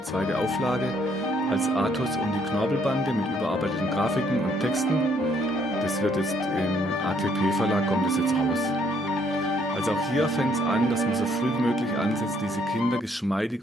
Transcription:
0.00 0.10 A#4 soft
0.00 0.10 D#5 soft
0.07 1.75 D#2 medium
0.07 3.47 D#4 medium
0.07 3.48 G4 medium
0.07 0.22 A#4 medium
0.07 3.48 A#4 medium
0.23 0.37 D#5 medium
0.28 0.58 A#2 soft
0.36 1.25 G3 medium
0.36 0.51 G5 medium
0.47 0.77 D#4 soft
0.51 0.65 A#5 medium
0.65 0.96 A#4 soft
0.65 0.79 G5 medium
0.79 0.94 D#5 medium
0.84 1.14 D#5 soft
0.95 1.08 A#4 medium
1.03 1.33 A#4 soft
1.09 1.22 D#5 medium
1.22 1.82 C4 medium
1.22 1.52 D#4 soft
1.22 1.37 G5 medium
1.36 1.50 A#5 medium
1.40 1.71 A#2 soft
1.51 1.65 G5 medium
1.60 1.90 D#4 soft
1.65 1.79 D#5 medium
1.79 3.47 D#2 medium
1.79 2.39 A#3 medium
1.79 1.93 A#4 medium
1.94 2.28 A#2 soft
1.94 2.08 D#5 medium
2.07 2.21 G5 medium
2.19 2.48 D#4 soft
2.19 2.36 A#5 medium
2.35 3.23 G3 medium
2.35 2.67 A#4 soft
2.35 2.50 G5 medium
2.49 2.64 D#5 medium
2.55 2.86 D#5 medium
2.64 2.79 A#4 medium
2.73 3.04 A#4 soft
2.77 2.92 D#5 medium
2.93 3.24 D#4 soft
2.93 3.08 G5 medium
3.06 3.21 A#5 medium
3.13 3.43 A#2 soft
3.22 3.36 G5 medium
3.33 3.51 D#4 soft
3.33 3.50 D#5 medium
3.50 5.15 D#2 medium
3.50 6.82 D4 medium
3.50 6.86 D4 medium
3.50 6.83 G4 medium
3.50 3.64 C5 medium
3.50 6.87 C5 medium
3.65 3.79 D5 medium
3.70 4.00 D#3 medium
3.78 4.63 G3 medium
3.78 3.93 D#5 medium
3.89 4.19 D4 soft
3.89 4.07 G5 medium
4.05 4.37 G4 medium
4.05 4.20 D#5 medium
4.20 4.34 D5 medium
4.25 4.55 C5 medium
4.34 4.49 C5 medium
4.45 4.74 G4 medium
4.45 4.62 D5 medium
4.62 5.17 C4 loud
4.62 4.94 D4 medium
4.62 4.76 D#5 medium
4.75 4.90 G5 medium
4.82 5.11 D#3 soft
4.89 5.04 D#5 medium
5.01 5.30 D4 medium
5.01 5.18 D5 medium
5.17 6.82 D#2 medium
5.17 5.74 A#3 loud
5.17 5.32 C5 medium
5.32 5.46 D5 medium
5.37 5.66 D#3 medium
5.45 5.59 D#5 medium
5.56 5.85 D4 medium
5.56 5.73 G5 medium
5.72 6.57 G3 medium
5.72 6.03 G4 medium
5.72 5.87 D#5 medium
5.88 6.01 D5 medium
5.94 6.22 C5 medium
6.02 6.16 C5 medium
6.11 6.41 G4 medium
6.16 6.29 D5 medium
6.29 6.60 D4 medium
6.29 6.43 D#5 medium
6.41 6.56 G5 medium
6.47 6.78 D#3 medium
6.59 6.72 D#5 medium
6.68 6.86 D4 medium
6.73 6.86 D5 medium
6.85 8.44 G2 medium
6.85 11.84 D4 medium
6.85 11.85 G4 medium
6.85 6.99 D5 medium
6.85 11.86 D5 medium
6.99 7.13 G5 medium
7.03 7.33 D3 medium
7.13 7.98 G3 loud
7.13 7.27 A#5 medium
7.22 7.51 D4 medium
7.27 7.41 D6 medium
7.41 7.70 G4 medium
7.41 7.55 A#5 medium
7.57 7.88 D5 medium
7.57 7.69 G5 medium
7.69 7.82 D5 medium
7.77 8.05 G4 medium
7.84 7.96 G5 medium
7.94 8.52 C4 loud
7.94 8.23 D4 medium
7.94 8.08 A#5 medium
8.09 8.22 D6 medium
8.14 8.42 D3 medium
8.24 8.36 A#5 medium
8.31 8.59 D4 medium
8.38 8.50 G5 medium
8.48 10.09 G2 medium
8.48 9.04 A#3 loud
8.48 8.62 D5 medium
8.63 8.76 G5 medium
8.67 8.96 D3 medium
8.77 8.90 A#5 medium
8.85 9.14 D4 medium
8.92 9.05 D6 medium
9.03 9.84 G3 medium
9.03 9.32 G4 medium
9.03 9.18 A#5 medium
9.18 9.51 D5 medium
9.18 9.31 G5 medium
9.31 9.44 D5 medium
9.40 9.69 G4 medium
9.44 9.58 G5 medium
9.58 9.87 D4 medium
9.58 9.71 A#5 medium
9.72 9.85 D6 medium
9.76 10.05 D3 medium
9.85 9.99 A#5 medium
9.96 10.25 D4 medium
10.00 10.13 G5 medium
10.13 11.84 G2 medium
10.13 11.83 A#3 loud
10.13 10.26 D5 medium
10.26 10.41 G5 medium
10.33 10.63 D3 medium
10.39 10.54 A#5 medium
10.53 10.82 D4 soft
10.53 10.69 D6 medium
10.69 11.01 G4 soft
10.69 10.84 A#5 medium
10.82 10.97 G5 medium
10.91 11.21 D5 soft
10.96 11.12 D5 medium
11.08 11.39 G4 soft
11.08 11.25 G5 medium
11.23 11.40 A#5 medium
11.29 11.60 D4 soft
11.39 11.55 D6 soft
11.46 11.79 D3 soft
11.55 11.71 A#5 soft
11.68 12.00 D4 soft
11.68 11.86 G5 soft
11.86 13.00 A#2 medium
11.86 12.50 G#3 medium
11.86 13.00 D4 soft
11.86 13.00 D4 medium
11.86 13.00 G4 soft
11.86 12.01 D5 medium
11.86 13.00 D5 soft
12.03 12.18 G5 soft
12.08 12.42 D3 soft
12.18 12.34 A#5 soft
12.29 12.62 D4 soft
12.34 12.50 D6 soft
12.48 13.00 G3 medium
12.48 12.83 G4 soft
12.48 12.78 A#5 medium
12.71 13.00 D5 soft
12.81 13.00 C6 soft
12.91 13.00 G4 soft

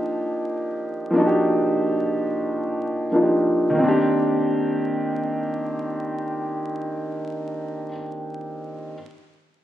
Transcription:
0.00 1.09 F3 medium
0.00 1.10 A#3 medium
0.00 1.11 D4 medium
0.00 1.12 D#4 medium
0.00 1.17 G4 medium
1.10 3.07 F3 medium
1.10 3.08 A#3 medium
1.15 3.09 D4 medium
1.15 3.10 D#4 medium
1.20 1.25 F#4 medium
1.26 3.15 G4 medium
3.11 3.78 F3 soft
3.11 3.73 A#3 soft
3.11 3.79 D4 soft
3.11 3.80 D#4 soft
3.16 3.22 F4 soft
3.22 3.84 G4 medium
3.70 7.84 D#3 medium
3.75 7.87 A#3 medium
3.79 7.89 C4 medium
3.84 7.91 D4 medium
3.89 7.94 G4 medium

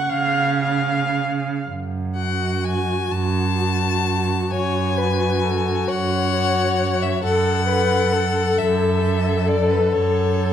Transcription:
0.00 0.90 F#5 medium
0.00 1.17 C#6 medium
0.08 1.51 C#3 medium
0.08 0.63 F5 medium
0.63 1.67 F5 medium
1.69 2.94 F#2 medium
2.16 3.55 F#4 medium
2.16 2.66 F#5 medium
2.64 3.13 G#5 medium
3.11 4.34 F#2 medium
3.11 4.52 A5 loud
3.58 4.94 F#4 soft
4.51 5.72 F#2 medium
4.51 4.99 C#5 medium
4.51 5.90 G#5 medium
4.97 6.31 F#4 medium
4.97 5.45 B4 medium
5.43 5.89 A4 medium
5.87 7.08 F#2 medium
5.87 7.23 C#5 medium
5.87 7.04 F#5 loud
6.34 7.22 F#4 medium
7.02 7.23 E5 medium
7.23 8.43 F#2 medium
7.23 7.66 A4 medium
7.23 7.68 A4 medium
7.23 8.59 F#5 loud
7.67 9.02 A4 medium
7.67 8.14 B4 medium
8.12 10.52 A4 medium
8.58 9.78 F#2 medium
8.58 9.50 E5 medium
9.04 10.37 A4 soft
9.48 9.72 D5 medium
9.70 9.94 B4 medium
9.92 10.52 F#2 medium
9.92 10.52 C#5 medium
10.40 10.52 A4 medium

